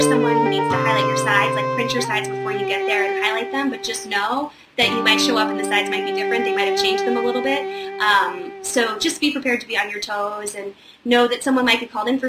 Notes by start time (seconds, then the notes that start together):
Already playing: D3
0.00 C5
0.16 A#4
0.45 G4
0.58 A#4
0.70 C3 C5
1.31 C5
1.98 G4
2.04 A#4
2.12 G4
4.82 G3
4.88 D4
4.92 G4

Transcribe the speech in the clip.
someone who needs to highlight your sides, like print your sides before you get there and highlight them, but just know that you might show up and the sides might be different. They might have changed them a little bit. Um, so just be prepared to be on your toes and know that someone might be called in for